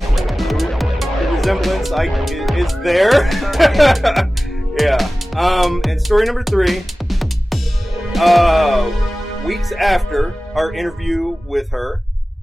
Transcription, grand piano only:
0, 0, Header, 1, 2, 480
1, 0, Start_track
1, 0, Key_signature, 5, "minor"
1, 0, Tempo, 419580
1, 922, Time_signature, 4, 2, 24, 8
1, 13163, End_track
2, 0, Start_track
2, 0, Title_t, "Grand piano"
2, 0, Program_c, 0, 0
2, 202, Note_on_c, 0, 66, 89
2, 343, Note_off_c, 0, 66, 0
2, 442, Note_on_c, 0, 64, 99
2, 708, Note_off_c, 0, 64, 0
2, 922, Note_on_c, 0, 71, 102
2, 1124, Note_off_c, 0, 71, 0
2, 1292, Note_on_c, 0, 73, 90
2, 1487, Note_off_c, 0, 73, 0
2, 1642, Note_on_c, 0, 71, 92
2, 1844, Note_off_c, 0, 71, 0
2, 2011, Note_on_c, 0, 71, 95
2, 2206, Note_off_c, 0, 71, 0
2, 2362, Note_on_c, 0, 68, 99
2, 2563, Note_off_c, 0, 68, 0
2, 2732, Note_on_c, 0, 68, 99
2, 2842, Note_off_c, 0, 68, 0
2, 13163, End_track
0, 0, End_of_file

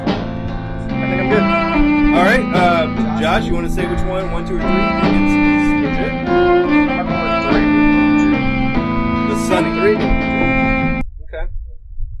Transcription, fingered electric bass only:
0, 0, Header, 1, 2, 480
1, 0, Start_track
1, 0, Key_signature, 0, "minor"
1, 0, Tempo, 826902
1, 759, Time_signature, 6, 3, 24, 8
1, 6393, End_track
2, 0, Start_track
2, 0, Title_t, "Fingered electric bass"
2, 0, Program_c, 0, 33
2, 43, Note_on_c, 0, 33, 77
2, 498, Note_off_c, 0, 33, 0
2, 521, Note_on_c, 0, 36, 81
2, 748, Note_off_c, 0, 36, 0
2, 760, Note_on_c, 0, 33, 85
2, 1456, Note_off_c, 0, 33, 0
2, 1475, Note_on_c, 0, 33, 82
2, 1933, Note_off_c, 0, 33, 0
2, 1957, Note_on_c, 0, 40, 76
2, 2186, Note_off_c, 0, 40, 0
2, 2197, Note_on_c, 0, 33, 91
2, 2894, Note_off_c, 0, 33, 0
2, 2913, Note_on_c, 0, 33, 84
2, 3372, Note_off_c, 0, 33, 0
2, 3394, Note_on_c, 0, 40, 85
2, 3624, Note_off_c, 0, 40, 0
2, 3635, Note_on_c, 0, 33, 92
2, 4334, Note_off_c, 0, 33, 0
2, 4357, Note_on_c, 0, 33, 94
2, 4815, Note_off_c, 0, 33, 0
2, 4838, Note_on_c, 0, 36, 85
2, 5066, Note_off_c, 0, 36, 0
2, 5076, Note_on_c, 0, 33, 96
2, 5775, Note_off_c, 0, 33, 0
2, 5798, Note_on_c, 0, 33, 93
2, 6256, Note_off_c, 0, 33, 0
2, 6280, Note_on_c, 0, 40, 86
2, 6393, Note_off_c, 0, 40, 0
2, 6393, End_track
0, 0, End_of_file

